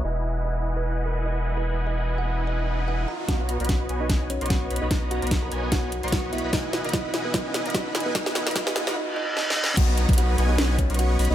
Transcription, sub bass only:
X:1
M:4/4
L:1/16
Q:"Swing 16ths" 1/4=148
K:B
V:1 name="Sub bass" clef=bass
E,,,16- | E,,,12- E,,,2 z2 | B,,,3 B,,,3 B,,,4- B,,, B,,,3 B,,, B,,, | B,,,3 B,,,3 B,,,4- B,,, B,,,3 B,,, B,,, |
E,,,3 E,,,3 E,,,2 E,,,3 E,,,3 E,,,2 | E,,,3 E,,, E,,,3 E,,, z8 | B,,,3 B,,,3 B,,,4- B,,, B,,,3 B,,, B,,, |]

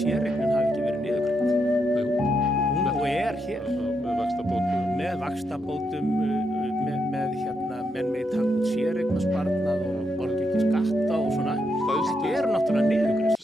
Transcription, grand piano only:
X:1
M:12/8
L:1/8
Q:3/8=55
K:F#m
V:1 name="Grand piano"
D,, F D F B, F C,, ^E D E B, E | F,, F C F A, F C, F C F A, F | F,, F C F A, F C, F C F A, F |]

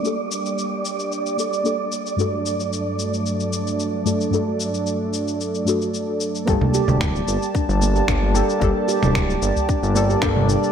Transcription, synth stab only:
X:1
M:4/4
L:1/8
Q:"Swing 16ths" 1/4=112
K:Gm
V:1 name="Synth stab"
[B,DGA]4- [B,DGA] [B,DGA] [B,DGA]2 | [G,,A,D^FA]6- [G,,A,DFA] [G,,A,DFA] | [G,,A,D^FA]4- [G,,A,DFA] [G,,A,DFA]3 | [B,DGA]6- [B,DGA] [B,DGA] |
[B,DGA]4- [B,DGA] [B,DGA] [B,DGA]2 |]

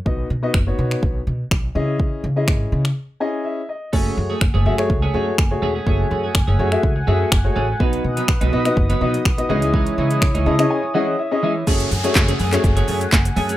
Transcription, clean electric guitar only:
X:1
M:4/4
L:1/16
Q:1/4=124
K:F#dor
V:1 name="Clean electric guitar"
z16 | z16 | [A,CG]2 z [A,CG] z [A,CG] [A,CG] z2 [A,CG] [A,CG] z3 [A,CG] [A,CG] | [A,CG]2 [A,CG] [A,CG] z [A,CG] [A,CG] z3 [A,CG]2 z2 [A,CG]2 |
[F,B,D]2 z [F,B,D] z [F,B,D] [F,B,D] z2 [F,B,D] [F,B,D] z3 [E,G,D] [E,G,D] | [E,G,D]2 [E,G,D] [E,G,D] z [E,G,D] [E,G,D] z3 [E,G,D]2 z2 [E,G,D]2 | [A,CG]2 z [A,CG] z [A,CG] [A,CG] z2 [A,CG] [A,CG] z3 [A,CG] [A,CG] |]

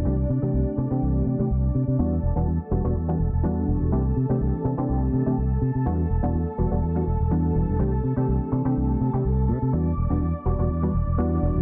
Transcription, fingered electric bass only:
X:1
M:4/4
L:1/16
Q:"Swing 16ths" 1/4=124
K:Em
V:1 name="Fingered electric bass" clef=bass
C,,2 C, C, C,, z C, C, C,,2 C, C, C,,2 C, C, | E,,2 E,,, E,,, E,, z E,,, E,,, E,,2 E,,, E,,, E,,2 E,,, E,,, | C,,2 C, C, C,, z C, C, C,,2 C, C, C,,2 C, C, | E,,2 E,,, E,,, E,, z E,,, E,,, E,,2 E,,, E,,, E,,2 E,,, E,,, |
C,,2 C, C, C,, z C, C, C,,2 C, C, C,,2 C, C, | E,,2 E,,, E,,, E,, z E,,, E,,, E,,2 E,,, E,,, E,,2 E,,, E,,, |]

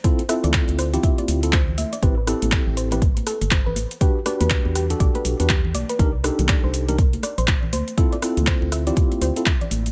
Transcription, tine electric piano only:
X:1
M:4/4
L:1/16
Q:"Swing 16ths" 1/4=121
K:Ddor
V:1 name="Tine electric piano"
[CEFA] z [CEFA]4- [CEFA] [CEFG]4 [CEFA] z4 | [CEGB] z [CEGA]4- [CEGA] [CEGB] z8 | [D^FGB] z [DFGB]4- [DFGB] [DFGA]4 [DFGB] z4 | [D_EG_B] z [DEGA]4- [DEGA] [DEGB] z8 |
[CEFA] z [CEFA]4- [CEFA] [CEFG]4 [CEFA] z4 |]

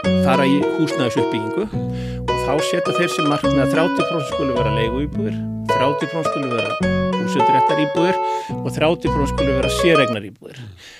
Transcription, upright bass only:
X:1
M:3/4
L:1/8
Q:"Swing" 1/4=107
K:F#dor
V:1 name="Upright bass" clef=bass
F,, z4 z | B,,,4 z2 | C,, z2 D,, C,, B,,, | A,,,4 z2 |
F,,, z4 z | B,,,2 B,,,4 |]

